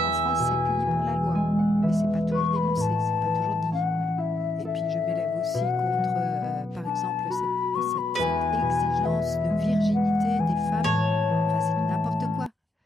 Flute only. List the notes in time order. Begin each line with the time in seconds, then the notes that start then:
0.00 G#5
2.35 C#6
2.56 B5
2.81 A5
3.73 F#5
4.20 E5
4.66 E5
5.54 F#5
6.85 A5
7.31 B5
7.75 C#6
7.98 B5
8.20 G#5
9.05 E5
9.94 F#5
10.40 G#5
10.85 A5